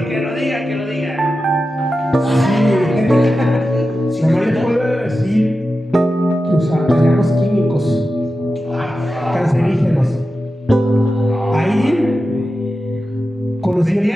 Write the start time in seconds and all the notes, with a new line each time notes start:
Already playing: D3 C4 E4 F4 C5 D5
1.18 A5
1.44 G5
1.92 F5
2.13 C3 C4 E4 A#4 D5
3.07 B2 B3 D#4 A4 C#5
5.94 F3 C4 G4 A4 D#5
6.88 B2 B3 E4 G#4 D5
10.69 A2 A3 C4 G4 B4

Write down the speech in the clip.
que lo diga, que lo diga. Sí. Nomás les puedo decir que usa- hacíamos químicos cancerígenos. Ahí conocí